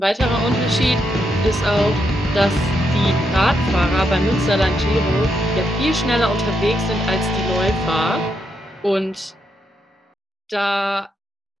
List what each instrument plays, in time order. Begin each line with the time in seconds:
0.21 picked electric bass A1, distorted electric guitar A2 E3 A3, kick, open hi-hat
0.36 picked electric bass A1, distorted electric guitar A2 E3 A3, open hi-hat
0.51 picked electric bass A1, distorted electric guitar A2 E3 A3, snare, open hi-hat
0.68 picked electric bass A1, distorted electric guitar A2 E3 A3, open hi-hat
0.83 picked electric bass A1, distorted electric guitar A2 E3 A3, kick, open hi-hat
0.99 picked electric bass A1, distorted electric guitar A2 E3 A3, kick, open hi-hat
1.14 picked electric bass A1, distorted electric guitar A2 E3 A3, snare, open hi-hat
1.31 picked electric bass F#1, distorted electric guitar A2 E3 A3, open hi-hat
1.45 picked electric bass G1, distorted electric guitar G2 D3 G3, kick, open hi-hat
1.61 distorted electric guitar G2 D3 G3, open hi-hat
1.77 picked electric bass E1, distorted electric guitar G2 D3 G3, snare, open hi-hat
1.93 picked electric bass D2, distorted electric guitar G2 D3 G3, open hi-hat
2.09 picked electric bass G1, distorted electric guitar G2 D3 G3, kick, open hi-hat
2.25 distorted electric guitar G2 D3 G3, kick, open hi-hat
2.41 picked electric bass G1, distorted electric guitar G2 D3 G3, snare, open hi-hat
2.57 picked electric bass E1, distorted electric guitar E2 B2 E3, kick, open hi-hat
2.73 picked electric bass E1, distorted electric guitar E2 B2 E3, open hi-hat
2.88 picked electric bass E1, distorted electric guitar E2 B2 E3, open hi-hat
3.05 picked electric bass E1, distorted electric guitar E2 B2 E3, snare, open hi-hat
3.20 picked electric bass E1, distorted electric guitar E2 B2 E3, open hi-hat
3.36 picked electric bass E1, distorted electric guitar E2 B2 E3, kick, open hi-hat
3.51 picked electric bass E1, distorted electric guitar E2 B2 E3, kick, open hi-hat
3.68 picked electric bass C#2, distorted electric guitar E2 B2 E3, snare, open hi-hat
3.83 picked electric bass D2, distorted electric guitar D3 A3 D4, kick, open hi-hat
3.99 picked electric bass D2, distorted electric guitar D3 A3 D4, open hi-hat
4.15 distorted electric guitar D3 A3 D4, open hi-hat
4.29 picked electric bass B1, distorted electric guitar D3 A3 D4, snare, open hi-hat
4.47 picked electric bass A2, distorted electric guitar D3 A3 D4, open hi-hat
4.62 picked electric bass D2, distorted electric guitar D3 A3 D4, kick, open hi-hat
4.78 distorted electric guitar D3 A3 D4, kick, open hi-hat
4.94 picked electric bass D2, distorted electric guitar D3 A3 D4, snare
5.09 picked electric bass B2, distorted electric guitar D3 A3 D4, floor tom
5.24 picked electric bass A1, distorted electric guitar A2 E3 A3, kick, crash
5.40 crash
5.49 ride
5.58 crash
5.66 ride
5.75 crash
5.83 ride
5.91 crash
6.00 ride
6.09 crash
6.18 ride
6.26 crash
6.35 ride
6.44 crash
6.53 ride
6.62 crash
6.70 ride
6.79 crash
6.88 ride
6.96 crash
7.04 ride
7.13 crash
7.21 ride
7.30 crash
7.39 ride
7.47 crash
7.55 ride
7.68 kick, crash